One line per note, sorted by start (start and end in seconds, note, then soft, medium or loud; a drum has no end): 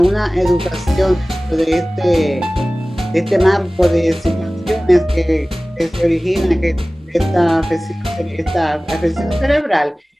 0.03 0.44 G#1 medium
0.03 brush sweep soft
0.03 kick soft
0.03 snare soft
0.45 0.86 A#1 medium
0.45 0.89 A#5 medium
0.45 hi-hat pedal soft
0.59 snare medium
0.73 snare medium
0.87 1.28 B1 medium
0.87 1.12 F#3 soft
0.87 1.13 A3 soft
0.87 1.13 C#4 medium
0.87 1.13 D#4 medium
0.87 1.26 G#5 medium
0.87 brush sweep soft
0.87 kick medium
0.87 snare soft
0.87 crash medium
1.29 1.56 C#2 medium
1.29 1.69 F#5 medium
1.29 kick soft
1.29 snare medium
1.29 hi-hat pedal soft
1.57 muted upright bass stroke soft
1.57 snare soft
1.71 2.12 G#2 medium
1.71 2.01 F#5 medium
1.71 brush sweep soft
1.71 kick soft
1.71 snare soft
2.01 2.39 G#5 medium
2.13 2.54 F#2 medium
2.13 2.39 F#3 soft
2.13 2.40 A3 soft
2.13 2.40 C#4 soft
2.13 2.40 D#4 medium
2.13 kick soft
2.13 snare soft
2.13 hi-hat pedal soft
2.42 2.81 A5 loud
2.42 snare soft
2.55 2.97 B2 medium
2.55 3.21 F#3 medium
2.55 3.21 A3 soft
2.55 3.21 C#4 medium
2.55 3.21 D#4 medium
2.55 brush sweep soft
2.55 kick soft
2.55 snare soft
2.98 3.39 A2 medium
2.98 3.37 F#5 medium
2.98 kick soft
2.98 snare medium
2.98 hi-hat pedal soft
3.26 snare soft
3.36 3.40 E5 medium
3.36 brush sweep soft
3.36 snare soft
3.40 3.81 F#2 medium
3.40 3.80 F5 medium
3.40 kick soft
3.82 4.23 F2 medium
3.82 4.22 D#5 medium
3.82 kick soft
3.82 snare medium
3.82 hi-hat pedal soft
4.11 snare soft
4.24 4.65 F#2 medium
4.24 4.89 G#3 medium
4.24 4.89 A#3 soft
4.24 4.90 C#4 soft
4.24 4.90 E4 medium
4.24 4.64 E5 medium
4.24 brush sweep soft
4.24 kick soft
4.24 snare soft
4.66 5.07 D#2 medium
4.66 4.94 F#5 medium
4.66 kick soft
4.66 snare medium
4.66 hi-hat pedal medium
4.95 5.75 D#5 medium
5.08 5.50 C#2 medium
5.08 brush sweep soft
5.08 kick soft
5.08 snare soft
5.51 5.77 B1 medium
5.51 kick soft
5.51 snare soft
5.51 hi-hat pedal soft
5.79 muted upright bass stroke soft
5.79 snare soft
5.93 6.34 A#1 medium
5.93 brush sweep soft
5.93 kick soft
5.93 snare soft
6.35 6.76 C#2 medium
6.35 6.78 G#3 soft
6.35 6.78 A#3 soft
6.35 6.78 C#4 soft
6.35 6.78 F4 medium
6.35 kick soft
6.35 snare soft
6.35 hi-hat pedal medium
6.77 7.18 D#2 medium
6.77 brush sweep soft
6.77 kick soft
6.77 snare soft
7.19 7.60 G2 medium
7.19 7.45 G3 medium
7.19 7.45 A#3 soft
7.19 7.45 C#4 soft
7.19 7.46 D#4 medium
7.19 7.59 G5 medium
7.19 kick soft
7.19 snare soft
7.19 hi-hat pedal soft
7.48 snare soft
7.62 8.03 G#2 medium
7.62 8.06 G#5 medium
7.62 brush sweep soft
7.62 kick soft
7.62 snare soft
8.04 8.45 F#2 medium
8.04 8.44 F5 medium
8.04 kick soft
8.04 snare medium
8.04 hi-hat pedal soft
8.46 8.87 F2 medium
8.46 8.86 F#5 medium
8.46 brush sweep soft
8.46 kick soft
8.46 snare soft
8.88 9.29 D#2 medium
8.88 8.95 G#5 loud
8.88 kick soft
8.88 snare soft
8.88 hi-hat pedal soft
9.16 9.29 F3 medium
9.16 9.30 G#3 soft
9.16 9.30 B3 medium
9.16 9.30 D#4 medium
9.16 9.31 F5 medium
9.30 9.57 C#2 medium
9.30 9.61 D#5 medium
9.30 brush sweep soft
9.30 kick soft
9.30 snare soft